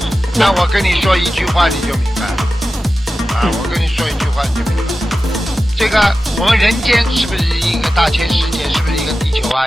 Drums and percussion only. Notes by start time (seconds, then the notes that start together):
0.01 closed hi-hat, shaker
0.12 kick, closed hi-hat, ride, shaker
0.24 cross-stick, closed hi-hat, shaker
0.35 open hi-hat, shaker
0.46 closed hi-hat, shaker
0.57 kick, snare, clap, closed hi-hat, ride, shaker
0.69 closed hi-hat, shaker
0.79 kick, cross-stick, open hi-hat, shaker
0.91 snare, closed hi-hat, shaker
1.02 kick, closed hi-hat, ride, shaker
1.15 clap, closed hi-hat, shaker
1.25 open hi-hat, shaker
1.37 cross-stick, snare, closed hi-hat, shaker
1.48 kick, snare, clap, closed hi-hat, ride, shaker
1.60 closed hi-hat, shaker
1.71 open hi-hat, shaker
1.83 open hi-hat, shaker
1.93 kick, cross-stick, closed hi-hat, ride, shaker
2.06 closed hi-hat, shaker
2.16 open hi-hat, shaker
2.28 closed hi-hat, shaker
2.39 kick, snare, clap, closed hi-hat, ride, shaker
2.51 cross-stick, closed hi-hat, shaker
2.62 open hi-hat, shaker
2.73 closed hi-hat, shaker
2.85 kick, closed hi-hat, ride, shaker
2.96 closed hi-hat, shaker
3.07 cross-stick, open hi-hat, shaker
3.19 closed hi-hat, shaker
3.30 kick, snare, clap, closed hi-hat, ride, shaker
3.42 clap, closed hi-hat, shaker
3.53 open hi-hat, shaker
3.65 cross-stick, closed hi-hat, shaker
3.75 kick, closed hi-hat, ride, shaker
3.87 closed hi-hat, shaker
3.98 snare, open hi-hat, shaker
4.10 snare, closed hi-hat, shaker
4.20 kick, cross-stick, snare, clap, closed hi-hat, ride, shaker
4.33 closed hi-hat, shaker
4.44 kick, open hi-hat, shaker
4.55 snare, closed hi-hat, shaker
4.66 kick, closed hi-hat, ride, shaker
4.78 cross-stick, clap, closed hi-hat, shaker
4.89 open hi-hat, shaker
5.01 snare, closed hi-hat, shaker
5.12 kick, snare, clap, closed hi-hat, ride, shaker
5.17 snare, shaker
5.24 snare, closed hi-hat, shaker
5.28 snare, shaker
5.34 cross-stick, open hi-hat, shaker
5.46 open hi-hat, shaker
5.57 kick, closed hi-hat, ride, shaker
5.69 closed hi-hat, shaker
5.80 cross-stick, open hi-hat, shaker
5.92 closed hi-hat, shaker
6.03 kick, snare, clap, closed hi-hat, ride, shaker
6.15 closed hi-hat, shaker
6.24 open hi-hat, shaker
6.37 cross-stick, closed hi-hat, shaker
6.48 kick, closed hi-hat, ride, shaker
6.60 closed hi-hat, shaker
6.71 open hi-hat, shaker
6.82 snare, closed hi-hat, shaker
6.94 kick, cross-stick, snare, clap, closed hi-hat, ride, shaker
7.06 clap, closed hi-hat, shaker
7.16 open hi-hat, shaker
7.28 closed hi-hat, shaker
7.38 kick, closed hi-hat, ride, shaker
7.51 cross-stick, closed hi-hat, shaker
7.62 open hi-hat, shaker
7.74 closed hi-hat, shaker
7.84 kick, snare, clap, closed hi-hat, ride, shaker
7.96 closed hi-hat, shaker
8.07 kick, cross-stick, open hi-hat, shaker
8.19 snare, closed hi-hat, shaker
8.30 kick, closed hi-hat, ride, shaker
8.42 clap, closed hi-hat, shaker
8.53 open hi-hat, shaker
8.64 cross-stick, snare, closed hi-hat, shaker
8.75 kick, snare, clap, closed hi-hat, ride, shaker
8.87 closed hi-hat, shaker
8.97 open hi-hat, shaker
9.10 open hi-hat, shaker
9.21 kick, cross-stick, closed hi-hat, ride, shaker
9.33 closed hi-hat, shaker
9.44 open hi-hat, shaker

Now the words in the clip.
那我跟你说一句话你就明白了。啊，嗯我跟你说一句话你就明白。这个我们人间是不是一个大千世界？是不是一个地球啊？